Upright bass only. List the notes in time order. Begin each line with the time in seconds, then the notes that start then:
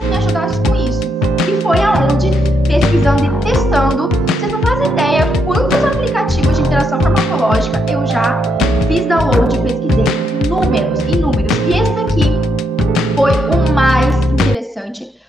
Already playing: A#1
0.14 G#1
0.50 G#1
0.65 A1
1.23 A#1
1.74 muted upright bass stroke
1.95 C2
2.82 G#1
3.19 F#1
3.54 G1
4.12 A1
4.47 muted upright bass stroke
4.63 A#1
5.72 C2
5.92 A#1
6.28 E1
6.44 F1
7.01 G1
7.52 muted upright bass stroke
7.73 A1
8.61 B1
8.82 A#1
9.17 A1
9.33 A#1
9.90 C2
10.42 muted upright bass stroke
10.62 D2
11.50 A#1
11.71 G#1
12.07 G#1
12.22 A1
12.79 A#1
13.31 muted upright bass stroke
13.52 C2
14.40 G#1